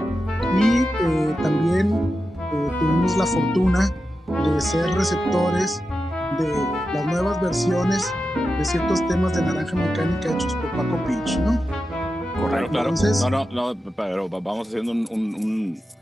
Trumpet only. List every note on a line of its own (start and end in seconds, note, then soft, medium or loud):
0.28 0.42 A4 medium
0.40 0.60 B4 loud
0.61 0.91 C5 medium
0.94 1.08 A4 medium
1.06 1.26 F4 medium
1.26 1.37 F#4 medium
1.38 1.87 G#4 medium
2.39 2.67 E4 medium
2.72 3.04 B4 medium
3.02 3.53 A#4 medium
3.66 3.89 C5 medium
4.32 4.60 C#4 medium
4.64 4.81 G#4 medium
4.83 4.98 F#4 medium
4.96 5.79 G#4 medium
5.91 6.09 C#4 medium
6.11 6.44 E4 medium
6.42 6.72 B4 medium
6.73 6.85 A4 medium
6.86 7.05 G4 medium
7.07 7.12 F4 medium
7.19 7.52 D#4 medium
7.51 7.72 F4 medium
7.70 7.85 G4 medium
7.83 8.05 G#4 loud
8.03 8.37 C5 medium
8.35 8.47 A#4 medium
8.46 8.67 G4 medium
8.67 8.73 F4 medium
8.78 9.12 E4 medium
9.11 9.64 F#4 medium
9.76 9.95 D4 medium
9.97 10.30 F#4 medium
10.28 10.63 B4 medium
10.62 10.72 A4 medium
10.73 10.95 F#4 medium
10.93 11.07 E4 medium
11.06 11.58 D#4 medium
11.71 11.80 C#4 medium
11.91 12.23 E4 medium
12.22 12.34 B4 medium
12.34 12.53 G#4 medium
12.63 12.69 D#4 soft
12.63 13.31 E4 medium